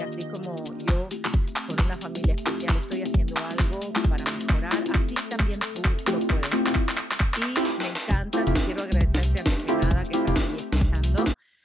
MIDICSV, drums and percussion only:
0, 0, Header, 1, 2, 480
1, 0, Start_track
1, 0, Key_signature, -1, "major"
1, 0, Tempo, 451128
1, 943, Time_signature, 4, 2, 24, 8
1, 12070, End_track
2, 0, Start_track
2, 0, Title_t, "Drums"
2, 130, Note_on_c, 9, 82, 25
2, 221, Note_off_c, 9, 82, 0
2, 221, Note_on_c, 9, 82, 65
2, 327, Note_off_c, 9, 82, 0
2, 369, Note_on_c, 9, 82, 29
2, 461, Note_off_c, 9, 82, 0
2, 461, Note_on_c, 9, 82, 38
2, 568, Note_off_c, 9, 82, 0
2, 609, Note_on_c, 9, 82, 27
2, 701, Note_off_c, 9, 82, 0
2, 701, Note_on_c, 9, 82, 66
2, 807, Note_off_c, 9, 82, 0
2, 850, Note_on_c, 9, 82, 28
2, 941, Note_off_c, 9, 82, 0
2, 941, Note_on_c, 9, 39, 45
2, 941, Note_on_c, 9, 82, 37
2, 942, Note_on_c, 9, 36, 115
2, 1047, Note_off_c, 9, 39, 0
2, 1047, Note_off_c, 9, 82, 0
2, 1048, Note_off_c, 9, 36, 0
2, 1181, Note_on_c, 9, 46, 107
2, 1181, Note_on_c, 9, 82, 67
2, 1287, Note_off_c, 9, 46, 0
2, 1287, Note_off_c, 9, 82, 0
2, 1329, Note_on_c, 9, 39, 43
2, 1329, Note_on_c, 9, 42, 59
2, 1329, Note_on_c, 9, 82, 29
2, 1421, Note_off_c, 9, 82, 0
2, 1421, Note_on_c, 9, 82, 38
2, 1422, Note_on_c, 9, 36, 109
2, 1435, Note_off_c, 9, 39, 0
2, 1435, Note_off_c, 9, 42, 0
2, 1527, Note_off_c, 9, 82, 0
2, 1529, Note_off_c, 9, 36, 0
2, 1569, Note_on_c, 9, 42, 36
2, 1569, Note_on_c, 9, 82, 27
2, 1660, Note_off_c, 9, 82, 0
2, 1660, Note_on_c, 9, 39, 51
2, 1660, Note_on_c, 9, 46, 90
2, 1660, Note_on_c, 9, 82, 64
2, 1676, Note_off_c, 9, 42, 0
2, 1767, Note_off_c, 9, 39, 0
2, 1767, Note_off_c, 9, 46, 0
2, 1767, Note_off_c, 9, 82, 0
2, 1809, Note_on_c, 9, 42, 61
2, 1809, Note_on_c, 9, 82, 29
2, 1901, Note_off_c, 9, 82, 0
2, 1901, Note_on_c, 9, 39, 49
2, 1901, Note_on_c, 9, 82, 39
2, 1903, Note_on_c, 9, 36, 117
2, 1916, Note_off_c, 9, 42, 0
2, 2008, Note_off_c, 9, 39, 0
2, 2008, Note_off_c, 9, 82, 0
2, 2009, Note_off_c, 9, 36, 0
2, 2051, Note_on_c, 9, 42, 35
2, 2051, Note_on_c, 9, 82, 26
2, 2142, Note_off_c, 9, 82, 0
2, 2142, Note_on_c, 9, 46, 98
2, 2142, Note_on_c, 9, 82, 66
2, 2157, Note_off_c, 9, 42, 0
2, 2248, Note_off_c, 9, 46, 0
2, 2248, Note_off_c, 9, 82, 0
2, 2291, Note_on_c, 9, 42, 65
2, 2291, Note_on_c, 9, 82, 29
2, 2382, Note_off_c, 9, 82, 0
2, 2382, Note_on_c, 9, 82, 38
2, 2383, Note_on_c, 9, 36, 106
2, 2397, Note_off_c, 9, 42, 0
2, 2488, Note_off_c, 9, 82, 0
2, 2489, Note_off_c, 9, 36, 0
2, 2530, Note_on_c, 9, 42, 49
2, 2530, Note_on_c, 9, 82, 28
2, 2621, Note_off_c, 9, 82, 0
2, 2621, Note_on_c, 9, 39, 56
2, 2621, Note_on_c, 9, 46, 93
2, 2621, Note_on_c, 9, 82, 68
2, 2637, Note_off_c, 9, 42, 0
2, 2728, Note_off_c, 9, 39, 0
2, 2728, Note_off_c, 9, 46, 0
2, 2728, Note_off_c, 9, 82, 0
2, 2769, Note_on_c, 9, 42, 60
2, 2769, Note_on_c, 9, 82, 29
2, 2861, Note_off_c, 9, 82, 0
2, 2861, Note_on_c, 9, 39, 56
2, 2861, Note_on_c, 9, 82, 38
2, 2863, Note_on_c, 9, 36, 123
2, 2876, Note_off_c, 9, 42, 0
2, 2967, Note_off_c, 9, 39, 0
2, 2967, Note_off_c, 9, 82, 0
2, 2969, Note_off_c, 9, 36, 0
2, 3011, Note_on_c, 9, 82, 27
2, 3103, Note_off_c, 9, 82, 0
2, 3103, Note_on_c, 9, 46, 102
2, 3103, Note_on_c, 9, 82, 67
2, 3209, Note_off_c, 9, 46, 0
2, 3209, Note_off_c, 9, 82, 0
2, 3250, Note_on_c, 9, 42, 60
2, 3250, Note_on_c, 9, 82, 28
2, 3342, Note_off_c, 9, 82, 0
2, 3342, Note_on_c, 9, 82, 37
2, 3343, Note_on_c, 9, 36, 115
2, 3356, Note_off_c, 9, 42, 0
2, 3448, Note_off_c, 9, 82, 0
2, 3449, Note_off_c, 9, 36, 0
2, 3491, Note_on_c, 9, 42, 35
2, 3491, Note_on_c, 9, 82, 28
2, 3581, Note_off_c, 9, 82, 0
2, 3581, Note_on_c, 9, 39, 61
2, 3581, Note_on_c, 9, 46, 94
2, 3581, Note_on_c, 9, 82, 65
2, 3598, Note_off_c, 9, 42, 0
2, 3688, Note_off_c, 9, 39, 0
2, 3688, Note_off_c, 9, 46, 0
2, 3688, Note_off_c, 9, 82, 0
2, 3731, Note_on_c, 9, 42, 61
2, 3731, Note_on_c, 9, 82, 30
2, 3821, Note_off_c, 9, 82, 0
2, 3821, Note_on_c, 9, 39, 66
2, 3821, Note_on_c, 9, 82, 40
2, 3823, Note_on_c, 9, 36, 117
2, 3837, Note_off_c, 9, 42, 0
2, 3927, Note_off_c, 9, 39, 0
2, 3927, Note_off_c, 9, 82, 0
2, 3929, Note_off_c, 9, 36, 0
2, 3969, Note_on_c, 9, 42, 33
2, 3969, Note_on_c, 9, 82, 27
2, 4061, Note_off_c, 9, 82, 0
2, 4061, Note_on_c, 9, 46, 99
2, 4061, Note_on_c, 9, 82, 65
2, 4076, Note_off_c, 9, 42, 0
2, 4167, Note_off_c, 9, 46, 0
2, 4167, Note_off_c, 9, 82, 0
2, 4209, Note_on_c, 9, 39, 60
2, 4209, Note_on_c, 9, 42, 60
2, 4209, Note_on_c, 9, 82, 29
2, 4300, Note_off_c, 9, 82, 0
2, 4300, Note_on_c, 9, 82, 41
2, 4302, Note_on_c, 9, 36, 119
2, 4315, Note_off_c, 9, 39, 0
2, 4315, Note_off_c, 9, 42, 0
2, 4407, Note_off_c, 9, 82, 0
2, 4409, Note_off_c, 9, 36, 0
2, 4449, Note_on_c, 9, 42, 50
2, 4449, Note_on_c, 9, 82, 27
2, 4541, Note_off_c, 9, 82, 0
2, 4541, Note_on_c, 9, 39, 69
2, 4541, Note_on_c, 9, 46, 91
2, 4541, Note_on_c, 9, 82, 67
2, 4556, Note_off_c, 9, 42, 0
2, 4647, Note_off_c, 9, 39, 0
2, 4647, Note_off_c, 9, 46, 0
2, 4647, Note_off_c, 9, 82, 0
2, 4689, Note_on_c, 9, 42, 65
2, 4689, Note_on_c, 9, 82, 29
2, 4781, Note_off_c, 9, 82, 0
2, 4781, Note_on_c, 9, 39, 72
2, 4781, Note_on_c, 9, 82, 41
2, 4782, Note_on_c, 9, 36, 126
2, 4796, Note_off_c, 9, 42, 0
2, 4887, Note_off_c, 9, 39, 0
2, 4887, Note_off_c, 9, 82, 0
2, 4889, Note_off_c, 9, 36, 0
2, 5022, Note_on_c, 9, 39, 74
2, 5022, Note_on_c, 9, 46, 102
2, 5022, Note_on_c, 9, 82, 72
2, 5128, Note_off_c, 9, 39, 0
2, 5128, Note_off_c, 9, 46, 0
2, 5128, Note_off_c, 9, 82, 0
2, 5170, Note_on_c, 9, 42, 64
2, 5170, Note_on_c, 9, 82, 31
2, 5262, Note_off_c, 9, 82, 0
2, 5262, Note_on_c, 9, 36, 116
2, 5262, Note_on_c, 9, 39, 74
2, 5262, Note_on_c, 9, 82, 38
2, 5277, Note_off_c, 9, 42, 0
2, 5369, Note_off_c, 9, 36, 0
2, 5369, Note_off_c, 9, 39, 0
2, 5369, Note_off_c, 9, 82, 0
2, 5411, Note_on_c, 9, 42, 36
2, 5411, Note_on_c, 9, 82, 30
2, 5502, Note_off_c, 9, 82, 0
2, 5502, Note_on_c, 9, 39, 78
2, 5502, Note_on_c, 9, 46, 89
2, 5502, Note_on_c, 9, 82, 72
2, 5517, Note_off_c, 9, 42, 0
2, 5609, Note_off_c, 9, 39, 0
2, 5609, Note_off_c, 9, 46, 0
2, 5609, Note_off_c, 9, 82, 0
2, 5651, Note_on_c, 9, 42, 61
2, 5651, Note_on_c, 9, 82, 30
2, 5742, Note_off_c, 9, 82, 0
2, 5742, Note_on_c, 9, 36, 124
2, 5742, Note_on_c, 9, 39, 85
2, 5742, Note_on_c, 9, 82, 42
2, 5757, Note_off_c, 9, 42, 0
2, 5848, Note_off_c, 9, 36, 0
2, 5848, Note_off_c, 9, 39, 0
2, 5848, Note_off_c, 9, 82, 0
2, 5889, Note_on_c, 9, 42, 32
2, 5889, Note_on_c, 9, 82, 28
2, 5981, Note_off_c, 9, 82, 0
2, 5981, Note_on_c, 9, 39, 77
2, 5981, Note_on_c, 9, 46, 93
2, 5981, Note_on_c, 9, 82, 70
2, 5996, Note_off_c, 9, 42, 0
2, 6087, Note_off_c, 9, 39, 0
2, 6087, Note_off_c, 9, 46, 0
2, 6087, Note_off_c, 9, 82, 0
2, 6129, Note_on_c, 9, 42, 63
2, 6129, Note_on_c, 9, 82, 30
2, 6220, Note_off_c, 9, 82, 0
2, 6220, Note_on_c, 9, 39, 90
2, 6220, Note_on_c, 9, 82, 43
2, 6222, Note_on_c, 9, 36, 123
2, 6235, Note_off_c, 9, 42, 0
2, 6327, Note_off_c, 9, 39, 0
2, 6327, Note_off_c, 9, 82, 0
2, 6328, Note_off_c, 9, 36, 0
2, 6370, Note_on_c, 9, 42, 49
2, 6370, Note_on_c, 9, 82, 27
2, 6461, Note_off_c, 9, 82, 0
2, 6461, Note_on_c, 9, 39, 92
2, 6461, Note_on_c, 9, 46, 89
2, 6461, Note_on_c, 9, 82, 73
2, 6476, Note_off_c, 9, 42, 0
2, 6567, Note_off_c, 9, 39, 0
2, 6567, Note_off_c, 9, 46, 0
2, 6567, Note_off_c, 9, 82, 0
2, 6610, Note_on_c, 9, 42, 62
2, 6610, Note_on_c, 9, 82, 31
2, 6702, Note_off_c, 9, 82, 0
2, 6702, Note_on_c, 9, 36, 123
2, 6702, Note_on_c, 9, 39, 88
2, 6702, Note_on_c, 9, 82, 41
2, 6716, Note_off_c, 9, 42, 0
2, 6808, Note_off_c, 9, 36, 0
2, 6808, Note_off_c, 9, 39, 0
2, 6808, Note_off_c, 9, 82, 0
2, 6850, Note_on_c, 9, 39, 78
2, 6850, Note_on_c, 9, 82, 29
2, 6941, Note_off_c, 9, 39, 0
2, 6941, Note_off_c, 9, 82, 0
2, 6941, Note_on_c, 9, 39, 94
2, 6941, Note_on_c, 9, 46, 101
2, 6941, Note_on_c, 9, 82, 72
2, 7047, Note_off_c, 9, 39, 0
2, 7047, Note_off_c, 9, 46, 0
2, 7047, Note_off_c, 9, 82, 0
2, 7090, Note_on_c, 9, 39, 84
2, 7090, Note_on_c, 9, 42, 66
2, 7090, Note_on_c, 9, 82, 33
2, 7181, Note_off_c, 9, 39, 0
2, 7181, Note_off_c, 9, 82, 0
2, 7181, Note_on_c, 9, 39, 90
2, 7181, Note_on_c, 9, 82, 43
2, 7182, Note_on_c, 9, 36, 121
2, 7197, Note_off_c, 9, 42, 0
2, 7288, Note_off_c, 9, 39, 0
2, 7288, Note_off_c, 9, 82, 0
2, 7289, Note_off_c, 9, 36, 0
2, 7329, Note_on_c, 9, 39, 88
2, 7329, Note_on_c, 9, 42, 35
2, 7329, Note_on_c, 9, 82, 30
2, 7421, Note_off_c, 9, 39, 0
2, 7421, Note_off_c, 9, 82, 0
2, 7421, Note_on_c, 9, 39, 97
2, 7421, Note_on_c, 9, 46, 89
2, 7421, Note_on_c, 9, 82, 72
2, 7436, Note_off_c, 9, 42, 0
2, 7527, Note_off_c, 9, 39, 0
2, 7527, Note_off_c, 9, 46, 0
2, 7527, Note_off_c, 9, 82, 0
2, 7569, Note_on_c, 9, 39, 85
2, 7569, Note_on_c, 9, 42, 65
2, 7569, Note_on_c, 9, 82, 32
2, 7661, Note_off_c, 9, 39, 0
2, 7661, Note_off_c, 9, 82, 0
2, 7661, Note_on_c, 9, 39, 102
2, 7661, Note_on_c, 9, 82, 43
2, 7662, Note_on_c, 9, 36, 123
2, 7675, Note_off_c, 9, 42, 0
2, 7767, Note_off_c, 9, 39, 0
2, 7767, Note_off_c, 9, 82, 0
2, 7769, Note_off_c, 9, 36, 0
2, 7810, Note_on_c, 9, 39, 83
2, 7810, Note_on_c, 9, 42, 35
2, 7810, Note_on_c, 9, 82, 30
2, 7901, Note_off_c, 9, 39, 0
2, 7901, Note_off_c, 9, 82, 0
2, 7901, Note_on_c, 9, 39, 101
2, 7901, Note_on_c, 9, 46, 100
2, 7901, Note_on_c, 9, 82, 72
2, 7916, Note_off_c, 9, 42, 0
2, 8007, Note_off_c, 9, 39, 0
2, 8007, Note_off_c, 9, 46, 0
2, 8007, Note_off_c, 9, 82, 0
2, 8050, Note_on_c, 9, 39, 92
2, 8050, Note_on_c, 9, 42, 62
2, 8050, Note_on_c, 9, 82, 33
2, 8141, Note_on_c, 9, 38, 69
2, 8156, Note_off_c, 9, 39, 0
2, 8156, Note_off_c, 9, 42, 0
2, 8156, Note_off_c, 9, 82, 0
2, 8248, Note_off_c, 9, 38, 0
2, 8301, Note_on_c, 9, 38, 83
2, 8408, Note_off_c, 9, 38, 0
2, 8462, Note_on_c, 9, 38, 98
2, 8568, Note_off_c, 9, 38, 0
2, 8622, Note_on_c, 9, 82, 41
2, 8623, Note_on_c, 9, 36, 123
2, 8728, Note_off_c, 9, 82, 0
2, 8730, Note_off_c, 9, 36, 0
2, 8862, Note_on_c, 9, 46, 108
2, 8862, Note_on_c, 9, 82, 75
2, 8969, Note_off_c, 9, 46, 0
2, 8969, Note_off_c, 9, 82, 0
2, 9010, Note_on_c, 9, 42, 67
2, 9010, Note_on_c, 9, 82, 31
2, 9102, Note_off_c, 9, 82, 0
2, 9102, Note_on_c, 9, 38, 116
2, 9102, Note_on_c, 9, 82, 38
2, 9103, Note_on_c, 9, 36, 116
2, 9117, Note_off_c, 9, 42, 0
2, 9208, Note_off_c, 9, 38, 0
2, 9208, Note_off_c, 9, 82, 0
2, 9210, Note_off_c, 9, 36, 0
2, 9251, Note_on_c, 9, 42, 38
2, 9251, Note_on_c, 9, 82, 29
2, 9342, Note_off_c, 9, 82, 0
2, 9342, Note_on_c, 9, 40, 31
2, 9342, Note_on_c, 9, 46, 94
2, 9342, Note_on_c, 9, 82, 71
2, 9357, Note_off_c, 9, 42, 0
2, 9448, Note_off_c, 9, 40, 0
2, 9448, Note_off_c, 9, 46, 0
2, 9448, Note_off_c, 9, 82, 0
2, 9489, Note_on_c, 9, 42, 66
2, 9489, Note_on_c, 9, 82, 30
2, 9581, Note_off_c, 9, 82, 0
2, 9581, Note_on_c, 9, 82, 40
2, 9583, Note_on_c, 9, 36, 121
2, 9595, Note_off_c, 9, 42, 0
2, 9688, Note_off_c, 9, 82, 0
2, 9690, Note_off_c, 9, 36, 0
2, 9730, Note_on_c, 9, 40, 72
2, 9730, Note_on_c, 9, 42, 37
2, 9730, Note_on_c, 9, 82, 27
2, 9821, Note_off_c, 9, 82, 0
2, 9821, Note_on_c, 9, 46, 102
2, 9821, Note_on_c, 9, 82, 70
2, 9837, Note_off_c, 9, 40, 0
2, 9837, Note_off_c, 9, 42, 0
2, 9928, Note_off_c, 9, 46, 0
2, 9928, Note_off_c, 9, 82, 0
2, 9971, Note_on_c, 9, 42, 64
2, 9971, Note_on_c, 9, 82, 30
2, 10063, Note_off_c, 9, 82, 0
2, 10063, Note_on_c, 9, 36, 117
2, 10063, Note_on_c, 9, 38, 118
2, 10063, Note_on_c, 9, 82, 41
2, 10078, Note_off_c, 9, 42, 0
2, 10169, Note_off_c, 9, 36, 0
2, 10169, Note_off_c, 9, 38, 0
2, 10169, Note_off_c, 9, 82, 0
2, 10211, Note_on_c, 9, 42, 51
2, 10211, Note_on_c, 9, 82, 27
2, 10302, Note_off_c, 9, 82, 0
2, 10302, Note_on_c, 9, 46, 98
2, 10302, Note_on_c, 9, 82, 68
2, 10317, Note_off_c, 9, 42, 0
2, 10408, Note_off_c, 9, 46, 0
2, 10408, Note_off_c, 9, 82, 0
2, 10451, Note_on_c, 9, 42, 69
2, 10451, Note_on_c, 9, 82, 30
2, 10542, Note_off_c, 9, 82, 0
2, 10542, Note_on_c, 9, 82, 42
2, 10543, Note_on_c, 9, 36, 125
2, 10557, Note_off_c, 9, 42, 0
2, 10649, Note_off_c, 9, 82, 0
2, 10650, Note_off_c, 9, 36, 0
2, 10691, Note_on_c, 9, 82, 29
2, 10782, Note_off_c, 9, 82, 0
2, 10782, Note_on_c, 9, 46, 112
2, 10782, Note_on_c, 9, 82, 71
2, 10889, Note_off_c, 9, 46, 0
2, 10889, Note_off_c, 9, 82, 0
2, 10931, Note_on_c, 9, 42, 64
2, 10931, Note_on_c, 9, 82, 30
2, 11022, Note_off_c, 9, 82, 0
2, 11022, Note_on_c, 9, 38, 119
2, 11022, Note_on_c, 9, 82, 41
2, 11023, Note_on_c, 9, 36, 118
2, 11038, Note_off_c, 9, 42, 0
2, 11128, Note_off_c, 9, 38, 0
2, 11128, Note_off_c, 9, 82, 0
2, 11130, Note_off_c, 9, 36, 0
2, 11170, Note_on_c, 9, 42, 36
2, 11170, Note_on_c, 9, 82, 30
2, 11262, Note_off_c, 9, 82, 0
2, 11262, Note_on_c, 9, 46, 95
2, 11262, Note_on_c, 9, 82, 71
2, 11277, Note_off_c, 9, 42, 0
2, 11369, Note_off_c, 9, 46, 0
2, 11369, Note_off_c, 9, 82, 0
2, 11412, Note_on_c, 9, 38, 66
2, 11412, Note_on_c, 9, 42, 64
2, 11412, Note_on_c, 9, 82, 29
2, 11503, Note_off_c, 9, 82, 0
2, 11503, Note_on_c, 9, 36, 125
2, 11503, Note_on_c, 9, 82, 41
2, 11518, Note_off_c, 9, 38, 0
2, 11518, Note_off_c, 9, 42, 0
2, 11609, Note_off_c, 9, 82, 0
2, 11610, Note_off_c, 9, 36, 0
2, 11651, Note_on_c, 9, 42, 35
2, 11651, Note_on_c, 9, 82, 28
2, 11742, Note_off_c, 9, 82, 0
2, 11742, Note_on_c, 9, 46, 105
2, 11742, Note_on_c, 9, 82, 71
2, 11757, Note_off_c, 9, 42, 0
2, 11849, Note_off_c, 9, 46, 0
2, 11849, Note_off_c, 9, 82, 0
2, 11892, Note_on_c, 9, 42, 62
2, 11892, Note_on_c, 9, 82, 30
2, 11982, Note_off_c, 9, 82, 0
2, 11982, Note_on_c, 9, 38, 127
2, 11982, Note_on_c, 9, 82, 39
2, 11983, Note_on_c, 9, 36, 122
2, 11998, Note_off_c, 9, 42, 0
2, 12070, Note_off_c, 9, 36, 0
2, 12070, Note_off_c, 9, 38, 0
2, 12070, Note_off_c, 9, 82, 0
2, 12070, End_track
0, 0, End_of_file